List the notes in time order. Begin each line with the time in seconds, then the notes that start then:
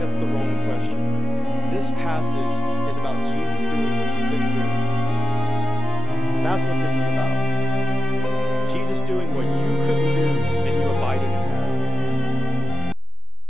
Already playing: A#2 A#3 D#4 C#5
0.39 G#3 F5
0.91 A#2 A#3 C#4 C#5
1.44 C4 F5
1.96 A#2 C#4 F4 C#5
2.49 F5
3.00 A#2 A#3 G4 F5
4.06 C4
4.59 C#4
5.08 D#4 G#4
5.84 F4
6.10 C3 E4 G4 E5
6.64 C4
7.18 G3
8.24 G#3 C5 E5
8.78 G3
9.32 C#3 F3 A#4 F5
10.40 G2 F5
10.94 G#4
11.50 C3 G3 G4 E5
12.09 A#3
12.68 F2 C4 G4 F5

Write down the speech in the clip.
that's the wrong question. This passage is about Jesus doing what you couldn't do. That's what this is about. Jesus doing what you couldn't do and you abiding in that.